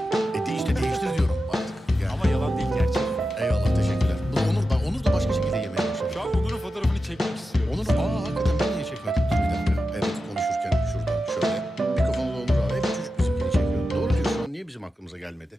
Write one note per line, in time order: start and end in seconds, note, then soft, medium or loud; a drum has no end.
0.00 0.12 G4 medium
0.11 0.36 A4 loud
0.11 snare loud
0.11 hi-hat pedal medium
0.11 ride medium
0.34 0.57 G4 medium
0.47 0.79 E3 medium
0.47 0.80 B3 soft
0.47 0.80 D4 medium
0.47 ride medium
0.58 0.64 E4 medium
0.68 0.80 D2 medium
0.68 kick medium
0.68 ride soft
0.82 1.07 G4 loud
0.82 ride medium
1.05 1.11 B4 medium
1.17 1.46 E2 medium
1.17 kick loud
1.17 ride medium
1.29 1.62 C5 medium
1.53 snare loud
1.53 hi-hat pedal medium
1.53 ride medium
1.88 2.16 G#1 medium
1.88 kick medium
1.88 ride medium
2.09 ride soft
2.23 2.52 A1 loud
2.23 3.61 G3 medium
2.23 3.61 B3 medium
2.23 3.62 C4 medium
2.23 2.49 A4 medium
2.23 kick loud
2.23 ride medium
2.47 2.72 G4 medium
2.60 2.76 B1 medium
2.60 ride medium
2.71 2.96 B4 medium
2.80 kick medium
2.94 3.19 C5 loud
2.94 snare loud
2.94 hi-hat pedal medium
2.94 ride medium
3.18 3.43 E5 loud
3.30 ride soft
3.42 4.08 D#5 loud
3.50 3.62 A1 medium
3.50 kick medium
3.64 3.93 G#1 medium
3.64 5.02 F3 medium
3.64 5.02 F#3 soft
3.64 5.02 A#3 medium
3.64 5.03 C4 medium
3.64 kick medium
3.64 ride medium
3.86 snare soft
4.00 4.17 A#1 medium
4.00 kick medium
4.00 ride medium
4.22 4.33 C2 medium
4.36 4.64 G#1 loud
4.36 snare loud
4.36 hi-hat pedal medium
4.36 ride medium
4.71 4.99 F#1 medium
4.71 kick medium
4.71 ride medium
5.06 5.50 G1 loud
5.06 7.85 F3 medium
5.06 7.85 A3 medium
5.06 7.85 A#3 medium
5.06 7.85 C4 medium
5.06 5.28 D5 loud
5.06 kick loud
5.06 ride medium
5.29 5.54 C5 medium
5.42 ride medium
5.53 5.58 E5 loud
5.63 ride soft
5.77 5.99 D5 loud
5.77 snare loud
5.77 hi-hat pedal medium
5.77 ride medium
6.00 6.06 C5 medium
6.13 ride medium
6.25 6.91 A4 medium
6.34 6.45 A1 medium
6.34 kick medium
6.49 ride medium
6.84 7.11 A#1 medium
6.84 kick medium
6.84 ride medium
7.04 ride soft
7.20 snare loud
7.20 hi-hat pedal medium
7.20 ride medium
7.55 7.82 A#1 medium
7.55 kick medium
7.55 ride medium
7.88 8.17 B1 loud
7.88 8.91 F3 medium
7.88 8.91 A3 medium
7.88 8.91 D4 medium
7.88 8.38 D5 loud
7.88 kick loud
7.88 ride medium
8.25 8.41 C2 medium
8.25 ride medium
8.36 8.60 C5 medium
8.46 kick loud
8.46 snare soft
8.46 ride soft
8.59 9.08 D5 loud
8.59 snare loud
8.59 hi-hat pedal medium
8.59 ride medium
8.96 ride medium
9.07 9.31 E5 loud
9.16 9.28 B1 medium
9.16 kick medium
9.16 ride soft
9.30 9.59 E2 loud
9.30 10.67 F3 medium
9.30 10.68 G#3 medium
9.30 10.68 D4 medium
9.30 9.75 F5 loud
9.30 kick medium
9.30 ride medium
9.52 snare soft
9.66 kick loud
9.66 ride medium
9.77 10.10 D5 medium
9.88 ride soft
10.02 snare loud
10.02 hi-hat pedal medium
10.02 ride medium
10.36 10.69 F5 medium
10.36 ride medium
10.72 11.15 A1 loud
10.72 11.08 E5 loud
10.72 kick loud
10.72 ride medium
11.07 11.28 D5 loud
11.07 ride medium
11.28 11.42 C5 medium
11.28 snare soft
11.28 ride soft
11.41 11.75 E5 loud
11.41 snare loud
11.41 hi-hat pedal medium
11.41 ride medium
11.77 12.80 C3 medium
11.77 12.80 G3 medium
11.77 12.80 B3 medium
11.77 11.98 D5 loud
11.77 ride medium
11.98 12.10 B1 medium
11.98 12.46 E5 loud
11.98 kick medium
11.98 ride soft
12.13 ride medium
12.48 12.76 C2 medium
12.48 12.70 D5 medium
12.48 kick loud
12.48 ride medium
12.69 13.21 C5 medium
12.69 ride soft
12.83 snare medium
12.83 hi-hat pedal medium
12.83 ride medium
13.19 13.46 D#1 loud
13.19 13.41 B4 medium
13.19 kick medium
13.19 ride medium
13.40 13.55 C5 medium
13.40 ride soft
13.54 13.81 E1 loud
13.54 14.46 D3 medium
13.54 14.46 G3 medium
13.54 14.46 A#3 medium
13.54 13.88 D5 loud
13.54 kick loud
13.54 ride medium
13.90 14.06 F1 medium
13.90 14.09 C5 medium
13.90 ride medium
14.10 14.26 B4 medium
14.10 kick medium
14.10 snare soft
14.24 14.46 A#4 medium
14.24 snare loud
14.24 hi-hat pedal medium
14.24 ride medium